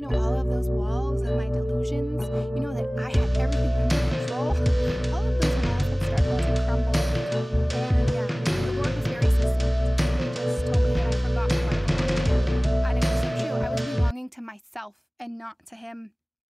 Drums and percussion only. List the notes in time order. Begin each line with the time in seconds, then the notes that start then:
3.14 kick, ride
3.35 ride
3.52 ride
3.90 snare, ride, tambourine
4.11 snare
4.28 ride
4.66 kick, ride
4.88 snare
5.04 ride
5.42 snare, ride, tambourine
5.64 snare
5.80 ride, low conga
6.01 snare
6.18 kick, ride
6.39 snare
6.56 ride
6.94 snare, ride, tambourine
7.15 snare
7.32 ride
7.70 ride
7.90 kick
8.08 ride, low conga
8.29 snare
8.46 snare, ride, tambourine
8.84 snare, ride
9.05 snare
9.22 kick, ride
9.42 ride
9.60 ride
9.98 snare, ride, tambourine
10.20 snare
10.36 ride
10.74 kick, ride
10.95 snare
11.12 ride
11.50 snare, ride, tambourine
11.72 snare
11.88 snare, ride, low conga
11.98 snare, ride
12.08 snare, ride
12.16 snare, ride
12.25 kick, ride
12.47 snare
12.64 ride, low conga
13.02 snare, ride, tambourine
13.23 snare
13.39 ride
13.77 ride
13.98 kick